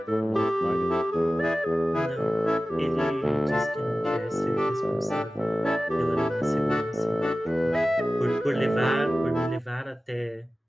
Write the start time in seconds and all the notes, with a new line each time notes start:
0.08 A2 A4
0.36 C4 E4 G4 A4
0.61 F2
0.90 C4 E4 A4
1.12 E2 G#4
1.40 B3 E4 G#4 D5
1.65 E2 G#4
1.94 B3 E4 G#4
2.05 B4
2.17 A1 A4
2.46 C#4 E4 A4
2.66 G4 A4
2.70 E2
2.97 C#4 E4 A4
3.22 D2 A4
3.48 D4 F4 A4 D5
3.75 A1 A4
4.04 D4 F4 A4
4.17 B4
4.29 G1 A4
4.56 D4 G4 A4
4.83 G#1
5.10 D4 G4 A4
5.36 A1 A4
5.64 C#4 E4 A4 D5
5.89 E2 G4
6.16 C#4 E4 A4
6.30 B4
6.41 D2 A4
6.69 D4 F#4 A4
6.93 A1 A4
7.21 D4 F#4 A4
7.46 E2 B4
7.72 B3 E4 G#4 E5
7.98 B1 G#4
8.26 B3 E4 G#4
8.41 B4
8.52 A1 A3 A4
8.81 C4 E4 G4 A4
9.05 E2 E4
9.34 C4 E4 A4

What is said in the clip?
O Lord Tária lá te levar? Não. Ele diz que não quer ser responsável pela minha segurança. é, por, por levar, por me levar até